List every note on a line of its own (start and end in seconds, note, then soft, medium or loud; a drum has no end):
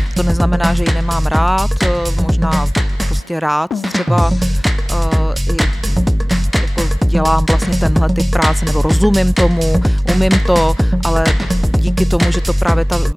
0.00 0.11 F#1 medium
0.06 closed hi-hat soft
0.16 0.35 F#1 medium
0.16 open hi-hat loud
0.16 low conga medium
0.16 shaker medium
0.29 kick medium
0.29 closed hi-hat medium
0.29 shaker soft
0.40 kick loud
0.40 closed hi-hat medium
0.40 shaker soft
0.53 cross-stick medium
0.53 closed hi-hat soft
0.53 low conga medium
0.64 0.82 F#1 loud
0.64 snare medium
0.64 open hi-hat loud
0.64 low conga medium
0.64 shaker medium
0.77 closed hi-hat medium
0.77 shaker soft
0.87 kick loud
0.87 clap loud
0.87 closed hi-hat medium
0.87 shaker soft
1.00 closed hi-hat soft
1.11 1.29 F#1 medium
1.11 cross-stick soft
1.11 open hi-hat loud
1.11 shaker medium
1.24 closed hi-hat medium
1.24 shaker soft
1.34 kick loud
1.34 clap soft
1.34 closed hi-hat soft
1.34 shaker soft
1.48 closed hi-hat soft
1.58 1.76 F#1 medium
1.58 open hi-hat loud
1.58 shaker medium
1.71 cross-stick medium
1.71 closed hi-hat medium
1.71 shaker soft
1.82 2.00 F#1 medium
1.82 kick loud
1.82 clap loud
1.82 closed hi-hat medium
1.82 shaker soft
1.95 closed hi-hat soft
2.05 2.24 F#1 loud
2.05 open hi-hat loud
2.05 shaker medium
2.18 kick medium
2.18 closed hi-hat medium
2.18 low conga medium
2.18 shaker soft
2.29 kick loud
2.29 closed hi-hat medium
2.29 shaker soft
2.42 cross-stick medium
2.42 closed hi-hat soft
2.42 low conga medium
2.53 2.71 F#1 medium
2.53 snare medium
2.53 clap soft
2.53 open hi-hat loud
2.53 low conga medium
2.53 shaker medium
2.66 closed hi-hat medium
2.66 shaker soft
2.76 kick loud
2.76 clap loud
2.76 closed hi-hat medium
2.76 shaker soft
2.89 closed hi-hat soft
3.00 3.18 F#1 medium
3.00 cross-stick soft
3.00 snare medium
3.00 open hi-hat loud
3.00 shaker medium
3.13 closed hi-hat medium
3.13 shaker soft
3.71 high tom medium
3.84 snare medium
3.94 snare medium
4.08 mid tom medium
4.18 kick loud
4.18 closed hi-hat medium
4.18 crash loud
4.18 shaker soft
4.31 closed hi-hat soft
4.31 low conga medium
4.42 4.60 F#1 loud
4.42 cross-stick medium
4.42 open hi-hat loud
4.42 low conga medium
4.42 shaker medium
4.55 closed hi-hat medium
4.55 shaker soft
4.65 kick loud
4.65 clap loud
4.65 closed hi-hat medium
4.65 shaker soft
4.78 cross-stick medium
4.78 closed hi-hat soft
4.89 5.07 F#1 medium
4.89 open hi-hat loud
4.89 shaker medium
5.02 closed hi-hat medium
5.02 shaker soft
5.13 kick loud
5.13 cross-stick medium
5.13 clap soft
5.13 closed hi-hat medium
5.13 shaker soft
5.36 5.54 F#1 medium
5.36 open hi-hat loud
5.36 shaker medium
5.49 cross-stick medium
5.49 closed hi-hat medium
5.49 shaker soft
5.60 5.78 F#1 medium
5.60 kick loud
5.60 clap loud
5.60 closed hi-hat medium
5.60 shaker soft
5.73 closed hi-hat soft
5.83 6.01 F#1 loud
5.83 cross-stick medium
5.83 open hi-hat loud
5.83 shaker medium
5.96 kick medium
5.96 closed hi-hat medium
5.96 low conga loud
5.96 shaker soft
6.07 kick loud
6.07 closed hi-hat medium
6.07 shaker soft
6.20 cross-stick medium
6.20 closed hi-hat soft
6.31 6.49 F#1 loud
6.31 snare medium
6.31 clap soft
6.31 open hi-hat loud
6.31 low conga loud
6.31 shaker medium
6.44 closed hi-hat medium
6.44 shaker soft
6.54 kick loud
6.54 cross-stick medium
6.54 clap loud
6.54 closed hi-hat medium
6.54 shaker soft
6.67 closed hi-hat soft
6.78 6.96 F#1 medium
6.78 snare medium
6.78 open hi-hat loud
6.78 shaker medium
6.91 cross-stick medium
6.91 closed hi-hat medium
6.91 shaker soft
7.02 kick loud
7.02 closed hi-hat medium
7.02 shaker soft
7.15 low conga loud
7.25 7.43 F#1 medium
7.25 cross-stick medium
7.25 open hi-hat loud
7.25 shaker medium
7.38 closed hi-hat medium
7.38 shaker soft
7.49 7.67 F#1 medium
7.49 kick loud
7.49 clap loud
7.49 closed hi-hat medium
7.49 shaker soft
7.62 cross-stick medium
7.62 snare medium
7.62 closed hi-hat soft
7.72 7.90 F#1 loud
7.72 open hi-hat loud
7.72 low conga medium
7.72 shaker medium
7.85 kick medium
7.85 closed hi-hat medium
7.85 shaker soft
7.96 kick loud
7.96 cross-stick medium
7.96 closed hi-hat medium
7.96 shaker soft
8.09 closed hi-hat soft
8.09 low conga medium
8.20 8.38 F#1 loud
8.20 open hi-hat loud
8.20 low conga medium
8.20 shaker medium
8.33 cross-stick medium
8.33 closed hi-hat medium
8.33 shaker soft
8.43 kick loud
8.43 clap loud
8.43 closed hi-hat medium
8.43 shaker soft
8.56 closed hi-hat soft
8.67 8.85 F#1 loud
8.67 cross-stick medium
8.67 open hi-hat loud
8.67 shaker medium
8.80 closed hi-hat medium
8.80 shaker soft
8.90 kick loud
8.90 clap soft
8.90 closed hi-hat medium
8.90 shaker soft
9.04 cross-stick medium
9.14 9.32 F#1 medium
9.14 open hi-hat loud
9.14 shaker medium
9.27 closed hi-hat medium
9.27 shaker soft
9.38 9.56 F#1 medium
9.38 kick loud
9.38 cross-stick medium
9.38 clap loud
9.38 closed hi-hat medium
9.38 shaker soft
9.51 closed hi-hat soft
9.61 9.79 F#1 loud
9.61 open hi-hat loud
9.61 shaker medium
9.74 kick medium
9.74 cross-stick medium
9.74 closed hi-hat medium
9.74 low conga loud
9.74 shaker soft
9.85 kick loud
9.85 closed hi-hat medium
9.85 shaker soft
9.98 closed hi-hat soft
10.08 10.27 F#1 loud
10.08 cross-stick medium
10.08 snare medium
10.08 clap soft
10.08 open hi-hat loud
10.08 low conga medium
10.08 shaker medium
10.22 closed hi-hat medium
10.22 shaker soft
10.32 kick loud
10.32 clap loud
10.32 closed hi-hat medium
10.32 shaker soft
10.45 cross-stick medium
10.45 closed hi-hat soft
10.56 10.74 F#1 medium
10.56 snare medium
10.56 open hi-hat loud
10.56 shaker medium
10.69 closed hi-hat medium
10.69 shaker soft
10.79 kick loud
10.79 cross-stick medium
10.79 closed hi-hat medium
10.79 shaker soft
10.93 low conga medium
11.03 11.21 F#1 medium
11.03 open hi-hat loud
11.03 shaker medium
11.16 cross-stick medium
11.16 closed hi-hat soft
11.16 shaker soft
11.27 11.45 F#1 medium
11.27 kick loud
11.27 clap loud
11.27 closed hi-hat medium
11.27 shaker soft
11.40 snare medium
11.40 closed hi-hat soft
11.50 11.68 E1 loud
11.50 cross-stick medium
11.50 open hi-hat loud
11.50 low conga medium
11.50 shaker medium
11.63 kick medium
11.63 closed hi-hat medium
11.63 shaker soft
11.74 kick loud
11.74 closed hi-hat medium
11.74 shaker soft
11.87 closed hi-hat soft
11.87 low conga medium
11.98 12.16 F#1 loud
11.98 cross-stick medium
11.98 open hi-hat loud
11.98 low conga medium
11.98 shaker medium
12.11 closed hi-hat medium
12.11 shaker soft
12.21 kick loud
12.21 clap loud
12.21 closed hi-hat medium
12.21 shaker soft
12.34 cross-stick medium
12.34 closed hi-hat soft
12.45 12.63 F#1 medium
12.45 open hi-hat loud
12.45 shaker medium
12.58 closed hi-hat medium
12.58 shaker soft
12.68 kick loud
12.68 cross-stick medium
12.68 clap soft
12.68 closed hi-hat medium
12.68 shaker soft
12.92 13.10 F#1 medium
12.92 open hi-hat loud
12.92 shaker medium
13.05 cross-stick medium
13.05 closed hi-hat soft
13.05 shaker soft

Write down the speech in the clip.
To neznamená, že ji nemám rád, eh, možná prostě rád třeba i mm, jako dělám vlastně tenhle typ práce, nebo rozumím tomu, umím to, ale díky tomu, že to právě ta